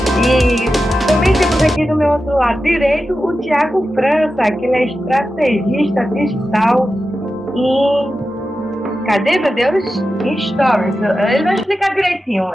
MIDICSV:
0, 0, Header, 1, 7, 480
1, 0, Start_track
1, 0, Tempo, 340909
1, 567, Time_signature, 4, 2, 24, 8
1, 16379, End_track
2, 0, Start_track
2, 0, Title_t, "Tine electric piano"
2, 0, Program_c, 0, 4
2, 51, Note_on_c, 0, 57, 98
2, 70, Note_on_c, 0, 64, 86
2, 87, Note_on_c, 0, 65, 88
2, 106, Note_on_c, 0, 67, 92
2, 125, Note_on_c, 0, 72, 109
2, 1003, Note_off_c, 0, 57, 0
2, 1012, Note_off_c, 0, 64, 0
2, 1021, Note_off_c, 0, 65, 0
2, 1025, Note_on_c, 0, 57, 87
2, 1030, Note_off_c, 0, 67, 0
2, 1035, Note_on_c, 0, 64, 82
2, 1040, Note_off_c, 0, 72, 0
2, 1044, Note_on_c, 0, 65, 84
2, 1054, Note_on_c, 0, 67, 83
2, 1062, Note_on_c, 0, 72, 95
2, 1231, Note_off_c, 0, 57, 0
2, 1248, Note_on_c, 0, 57, 99
2, 1249, Note_off_c, 0, 64, 0
2, 1259, Note_off_c, 0, 65, 0
2, 1264, Note_off_c, 0, 67, 0
2, 1266, Note_on_c, 0, 64, 97
2, 1268, Note_off_c, 0, 72, 0
2, 1286, Note_on_c, 0, 65, 94
2, 1304, Note_on_c, 0, 67, 89
2, 1323, Note_on_c, 0, 72, 108
2, 1843, Note_off_c, 0, 57, 0
2, 1859, Note_off_c, 0, 64, 0
2, 1860, Note_on_c, 0, 57, 97
2, 1870, Note_off_c, 0, 65, 0
2, 1877, Note_on_c, 0, 64, 89
2, 1878, Note_off_c, 0, 67, 0
2, 1888, Note_off_c, 0, 72, 0
2, 1896, Note_on_c, 0, 65, 88
2, 1915, Note_on_c, 0, 67, 90
2, 1934, Note_on_c, 0, 72, 107
2, 2450, Note_on_c, 0, 58, 66
2, 2456, Note_off_c, 0, 57, 0
2, 2465, Note_off_c, 0, 64, 0
2, 2469, Note_off_c, 0, 65, 0
2, 2469, Note_on_c, 0, 62, 59
2, 2484, Note_off_c, 0, 67, 0
2, 2486, Note_on_c, 0, 65, 63
2, 2493, Note_off_c, 0, 72, 0
2, 2524, Note_on_c, 0, 72, 75
2, 6282, Note_off_c, 0, 58, 0
2, 6291, Note_off_c, 0, 62, 0
2, 6291, Note_on_c, 0, 57, 67
2, 6300, Note_off_c, 0, 65, 0
2, 6307, Note_on_c, 0, 64, 62
2, 6319, Note_off_c, 0, 72, 0
2, 6328, Note_on_c, 0, 65, 62
2, 6345, Note_on_c, 0, 67, 65
2, 6364, Note_on_c, 0, 72, 75
2, 10123, Note_off_c, 0, 57, 0
2, 10130, Note_on_c, 0, 58, 65
2, 10131, Note_off_c, 0, 64, 0
2, 10141, Note_off_c, 0, 65, 0
2, 10149, Note_off_c, 0, 67, 0
2, 10150, Note_on_c, 0, 62, 60
2, 10159, Note_off_c, 0, 72, 0
2, 10166, Note_on_c, 0, 65, 61
2, 10185, Note_on_c, 0, 69, 64
2, 10204, Note_on_c, 0, 72, 75
2, 13962, Note_off_c, 0, 58, 0
2, 13968, Note_on_c, 0, 57, 70
2, 13972, Note_off_c, 0, 62, 0
2, 13980, Note_off_c, 0, 65, 0
2, 13986, Note_on_c, 0, 64, 66
2, 13990, Note_off_c, 0, 69, 0
2, 13999, Note_off_c, 0, 72, 0
2, 14005, Note_on_c, 0, 65, 61
2, 14023, Note_on_c, 0, 67, 61
2, 14042, Note_on_c, 0, 72, 77
2, 16379, Note_off_c, 0, 57, 0
2, 16379, Note_off_c, 0, 64, 0
2, 16379, Note_off_c, 0, 65, 0
2, 16379, Note_off_c, 0, 67, 0
2, 16379, Note_off_c, 0, 72, 0
2, 16379, End_track
3, 0, Start_track
3, 0, Title_t, "Analog synth pad"
3, 0, Program_c, 1, 89
3, 0, Note_on_c, 1, 57, 78
3, 0, Note_on_c, 1, 67, 94
3, 2450, Note_off_c, 1, 57, 0
3, 2451, Note_off_c, 1, 67, 0
3, 2482, Note_on_c, 1, 69, 73
3, 2485, Note_on_c, 1, 58, 76
3, 2485, Note_on_c, 1, 72, 88
3, 2486, Note_on_c, 1, 62, 73
3, 6287, Note_off_c, 1, 69, 0
3, 6288, Note_off_c, 1, 58, 0
3, 6288, Note_off_c, 1, 72, 0
3, 6289, Note_off_c, 1, 62, 0
3, 6330, Note_on_c, 1, 57, 78
3, 6330, Note_on_c, 1, 67, 70
3, 6331, Note_on_c, 1, 76, 87
3, 6333, Note_on_c, 1, 53, 74
3, 10131, Note_off_c, 1, 57, 0
3, 10131, Note_off_c, 1, 67, 0
3, 10131, Note_off_c, 1, 76, 0
3, 10132, Note_off_c, 1, 53, 0
3, 10166, Note_on_c, 1, 62, 73
3, 10166, Note_on_c, 1, 69, 69
3, 10168, Note_on_c, 1, 58, 78
3, 10168, Note_on_c, 1, 72, 87
3, 13968, Note_off_c, 1, 62, 0
3, 13968, Note_off_c, 1, 69, 0
3, 13969, Note_off_c, 1, 58, 0
3, 13970, Note_off_c, 1, 72, 0
3, 14010, Note_on_c, 1, 67, 70
3, 14010, Note_on_c, 1, 76, 84
3, 14011, Note_on_c, 1, 53, 69
3, 14011, Note_on_c, 1, 57, 77
3, 16379, Note_off_c, 1, 53, 0
3, 16379, Note_off_c, 1, 57, 0
3, 16379, Note_off_c, 1, 67, 0
3, 16379, Note_off_c, 1, 76, 0
3, 16379, End_track
4, 0, Start_track
4, 0, Title_t, "Synth pluck"
4, 0, Program_c, 2, 84
4, 88, Note_on_c, 2, 55, 78
4, 317, Note_off_c, 2, 55, 0
4, 566, Note_on_c, 2, 57, 85
4, 785, Note_off_c, 2, 57, 0
4, 1048, Note_on_c, 2, 55, 78
4, 1277, Note_off_c, 2, 55, 0
4, 1528, Note_on_c, 2, 55, 85
4, 1757, Note_off_c, 2, 55, 0
4, 2005, Note_on_c, 2, 57, 78
4, 2224, Note_off_c, 2, 57, 0
4, 2486, Note_on_c, 2, 57, 78
4, 2716, Note_off_c, 2, 57, 0
4, 2968, Note_on_c, 2, 58, 73
4, 3186, Note_off_c, 2, 58, 0
4, 3447, Note_on_c, 2, 57, 81
4, 3676, Note_off_c, 2, 57, 0
4, 3926, Note_on_c, 2, 57, 77
4, 4156, Note_off_c, 2, 57, 0
4, 4405, Note_on_c, 2, 58, 75
4, 4624, Note_off_c, 2, 58, 0
4, 4886, Note_on_c, 2, 57, 72
4, 5116, Note_off_c, 2, 57, 0
4, 5366, Note_on_c, 2, 57, 82
4, 5596, Note_off_c, 2, 57, 0
4, 5850, Note_on_c, 2, 58, 73
4, 6066, Note_off_c, 2, 58, 0
4, 6329, Note_on_c, 2, 55, 78
4, 6557, Note_off_c, 2, 55, 0
4, 6808, Note_on_c, 2, 55, 69
4, 7037, Note_off_c, 2, 55, 0
4, 7290, Note_on_c, 2, 57, 76
4, 7507, Note_off_c, 2, 57, 0
4, 7766, Note_on_c, 2, 55, 75
4, 7996, Note_off_c, 2, 55, 0
4, 8248, Note_on_c, 2, 55, 81
4, 8477, Note_off_c, 2, 55, 0
4, 8727, Note_on_c, 2, 57, 75
4, 8945, Note_off_c, 2, 57, 0
4, 9207, Note_on_c, 2, 55, 79
4, 9436, Note_off_c, 2, 55, 0
4, 9684, Note_on_c, 2, 55, 73
4, 9915, Note_off_c, 2, 55, 0
4, 10166, Note_on_c, 2, 58, 79
4, 10385, Note_off_c, 2, 58, 0
4, 10647, Note_on_c, 2, 57, 72
4, 10876, Note_off_c, 2, 57, 0
4, 11128, Note_on_c, 2, 57, 76
4, 11357, Note_off_c, 2, 57, 0
4, 11608, Note_on_c, 2, 58, 73
4, 11826, Note_off_c, 2, 58, 0
4, 12087, Note_on_c, 2, 57, 77
4, 12316, Note_off_c, 2, 57, 0
4, 12566, Note_on_c, 2, 57, 74
4, 12796, Note_off_c, 2, 57, 0
4, 13046, Note_on_c, 2, 58, 82
4, 13265, Note_off_c, 2, 58, 0
4, 13526, Note_on_c, 2, 57, 76
4, 13756, Note_off_c, 2, 57, 0
4, 14007, Note_on_c, 2, 55, 82
4, 14236, Note_off_c, 2, 55, 0
4, 14486, Note_on_c, 2, 57, 74
4, 14705, Note_off_c, 2, 57, 0
4, 14966, Note_on_c, 2, 55, 82
4, 15196, Note_off_c, 2, 55, 0
4, 15446, Note_on_c, 2, 55, 79
4, 15676, Note_off_c, 2, 55, 0
4, 15926, Note_on_c, 2, 57, 78
4, 16144, Note_off_c, 2, 57, 0
4, 16379, End_track
5, 0, Start_track
5, 0, Title_t, "Detuned saw bass"
5, 0, Program_c, 3, 39
5, 0, Note_on_c, 3, 36, 85
5, 677, Note_off_c, 3, 36, 0
5, 937, Note_on_c, 3, 29, 106
5, 1271, Note_off_c, 3, 29, 0
5, 1529, Note_on_c, 3, 36, 86
5, 2239, Note_off_c, 3, 36, 0
5, 2247, Note_on_c, 3, 36, 100
5, 2465, Note_off_c, 3, 36, 0
5, 16379, End_track
6, 0, Start_track
6, 0, Title_t, "Sub drop"
6, 0, Program_c, 4, 103
6, 2488, Note_on_c, 4, 60, 63
6, 4408, Note_off_c, 4, 60, 0
6, 16379, End_track
7, 0, Start_track
7, 0, Title_t, "Drums"
7, 89, Note_on_c, 9, 38, 115
7, 89, Note_on_c, 9, 51, 86
7, 92, Note_off_c, 9, 38, 0
7, 92, Note_off_c, 9, 51, 0
7, 92, Note_on_c, 9, 38, 116
7, 92, Note_on_c, 9, 42, 101
7, 92, Note_on_c, 9, 51, 80
7, 219, Note_on_c, 9, 40, 33
7, 233, Note_off_c, 9, 38, 0
7, 233, Note_off_c, 9, 42, 0
7, 233, Note_off_c, 9, 51, 0
7, 327, Note_on_c, 9, 46, 87
7, 330, Note_off_c, 9, 40, 0
7, 330, Note_off_c, 9, 46, 0
7, 330, Note_on_c, 9, 40, 51
7, 330, Note_on_c, 9, 46, 85
7, 330, Note_on_c, 9, 51, 61
7, 456, Note_off_c, 9, 51, 0
7, 456, Note_on_c, 9, 51, 49
7, 471, Note_off_c, 9, 40, 0
7, 471, Note_off_c, 9, 46, 0
7, 568, Note_off_c, 9, 51, 0
7, 568, Note_on_c, 9, 51, 81
7, 570, Note_off_c, 9, 51, 0
7, 570, Note_on_c, 9, 36, 121
7, 570, Note_on_c, 9, 42, 101
7, 570, Note_on_c, 9, 51, 83
7, 700, Note_off_c, 9, 42, 0
7, 700, Note_on_c, 9, 42, 38
7, 710, Note_off_c, 9, 36, 0
7, 711, Note_off_c, 9, 51, 0
7, 809, Note_on_c, 9, 51, 70
7, 811, Note_off_c, 9, 42, 0
7, 811, Note_off_c, 9, 51, 0
7, 811, Note_on_c, 9, 42, 75
7, 811, Note_on_c, 9, 51, 60
7, 938, Note_off_c, 9, 42, 0
7, 938, Note_on_c, 9, 42, 40
7, 942, Note_on_c, 9, 60, 84
7, 952, Note_off_c, 9, 51, 0
7, 1046, Note_on_c, 9, 38, 117
7, 1046, Note_on_c, 9, 51, 91
7, 1050, Note_off_c, 9, 38, 0
7, 1050, Note_off_c, 9, 42, 0
7, 1050, Note_off_c, 9, 51, 0
7, 1050, Note_on_c, 9, 38, 117
7, 1050, Note_on_c, 9, 42, 104
7, 1050, Note_on_c, 9, 51, 80
7, 1083, Note_off_c, 9, 60, 0
7, 1190, Note_off_c, 9, 38, 0
7, 1190, Note_off_c, 9, 42, 0
7, 1190, Note_off_c, 9, 51, 0
7, 1286, Note_on_c, 9, 51, 75
7, 1288, Note_off_c, 9, 51, 0
7, 1288, Note_on_c, 9, 42, 70
7, 1288, Note_on_c, 9, 51, 58
7, 1290, Note_on_c, 9, 36, 58
7, 1415, Note_on_c, 9, 40, 57
7, 1429, Note_off_c, 9, 42, 0
7, 1429, Note_off_c, 9, 51, 0
7, 1430, Note_off_c, 9, 36, 0
7, 1526, Note_on_c, 9, 38, 114
7, 1526, Note_on_c, 9, 51, 82
7, 1527, Note_off_c, 9, 51, 0
7, 1527, Note_on_c, 9, 42, 105
7, 1527, Note_on_c, 9, 48, 63
7, 1527, Note_on_c, 9, 51, 77
7, 1556, Note_off_c, 9, 40, 0
7, 1655, Note_off_c, 9, 48, 0
7, 1655, Note_on_c, 9, 48, 62
7, 1667, Note_off_c, 9, 38, 0
7, 1667, Note_off_c, 9, 42, 0
7, 1667, Note_off_c, 9, 51, 0
7, 1765, Note_on_c, 9, 51, 60
7, 1765, Note_on_c, 9, 60, 94
7, 1769, Note_off_c, 9, 51, 0
7, 1769, Note_on_c, 9, 36, 103
7, 1769, Note_on_c, 9, 42, 71
7, 1769, Note_on_c, 9, 51, 54
7, 1796, Note_off_c, 9, 48, 0
7, 1898, Note_off_c, 9, 42, 0
7, 1898, Note_on_c, 9, 38, 74
7, 1898, Note_on_c, 9, 40, 50
7, 1898, Note_on_c, 9, 42, 40
7, 1906, Note_off_c, 9, 60, 0
7, 1910, Note_off_c, 9, 36, 0
7, 1910, Note_off_c, 9, 51, 0
7, 2005, Note_off_c, 9, 38, 0
7, 2005, Note_on_c, 9, 38, 106
7, 2005, Note_on_c, 9, 51, 77
7, 2008, Note_off_c, 9, 38, 0
7, 2008, Note_off_c, 9, 42, 0
7, 2008, Note_off_c, 9, 51, 0
7, 2008, Note_on_c, 9, 38, 119
7, 2008, Note_on_c, 9, 42, 101
7, 2008, Note_on_c, 9, 51, 73
7, 2039, Note_off_c, 9, 40, 0
7, 2135, Note_off_c, 9, 38, 0
7, 2135, Note_off_c, 9, 51, 0
7, 2135, Note_on_c, 9, 38, 101
7, 2135, Note_on_c, 9, 51, 81
7, 2136, Note_off_c, 9, 38, 0
7, 2136, Note_off_c, 9, 42, 0
7, 2136, Note_on_c, 9, 38, 82
7, 2136, Note_on_c, 9, 40, 33
7, 2136, Note_on_c, 9, 42, 37
7, 2138, Note_on_c, 9, 36, 63
7, 2246, Note_off_c, 9, 38, 0
7, 2246, Note_off_c, 9, 51, 0
7, 2246, Note_on_c, 9, 38, 114
7, 2246, Note_on_c, 9, 51, 85
7, 2248, Note_off_c, 9, 51, 0
7, 2248, Note_on_c, 9, 45, 108
7, 2248, Note_on_c, 9, 46, 83
7, 2248, Note_on_c, 9, 51, 58
7, 2277, Note_off_c, 9, 40, 0
7, 2277, Note_off_c, 9, 42, 0
7, 2278, Note_off_c, 9, 36, 0
7, 2375, Note_off_c, 9, 38, 0
7, 2375, Note_on_c, 9, 38, 94
7, 2375, Note_on_c, 9, 40, 50
7, 2376, Note_off_c, 9, 38, 0
7, 2376, Note_off_c, 9, 51, 0
7, 2376, Note_on_c, 9, 38, 105
7, 2376, Note_on_c, 9, 51, 84
7, 2380, Note_on_c, 9, 60, 63
7, 2389, Note_off_c, 9, 45, 0
7, 2389, Note_off_c, 9, 46, 0
7, 2516, Note_off_c, 9, 40, 0
7, 2517, Note_off_c, 9, 38, 0
7, 2517, Note_off_c, 9, 51, 0
7, 2520, Note_off_c, 9, 60, 0
7, 2859, Note_on_c, 9, 60, 70
7, 3000, Note_off_c, 9, 60, 0
7, 4771, Note_on_c, 9, 60, 75
7, 4912, Note_off_c, 9, 60, 0
7, 5602, Note_on_c, 9, 60, 97
7, 5743, Note_off_c, 9, 60, 0
7, 6210, Note_on_c, 9, 60, 57
7, 6351, Note_off_c, 9, 60, 0
7, 6701, Note_on_c, 9, 60, 84
7, 6841, Note_off_c, 9, 60, 0
7, 8611, Note_on_c, 9, 60, 74
7, 8752, Note_off_c, 9, 60, 0
7, 9450, Note_on_c, 9, 60, 78
7, 9591, Note_off_c, 9, 60, 0
7, 10047, Note_on_c, 9, 60, 55
7, 10188, Note_off_c, 9, 60, 0
7, 10524, Note_on_c, 9, 60, 74
7, 10665, Note_off_c, 9, 60, 0
7, 12464, Note_on_c, 9, 60, 77
7, 12605, Note_off_c, 9, 60, 0
7, 13287, Note_on_c, 9, 60, 83
7, 13428, Note_off_c, 9, 60, 0
7, 13892, Note_on_c, 9, 60, 59
7, 14033, Note_off_c, 9, 60, 0
7, 14364, Note_on_c, 9, 60, 74
7, 14505, Note_off_c, 9, 60, 0
7, 16297, Note_on_c, 9, 60, 72
7, 16379, Note_off_c, 9, 60, 0
7, 16379, End_track
0, 0, End_of_file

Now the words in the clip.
E também temos aqui do meu outro lado direito o Tiago França, que ele é estrategista digital em. Cadê, meu Deus? Em Stories. Ele vai explicar direitinho.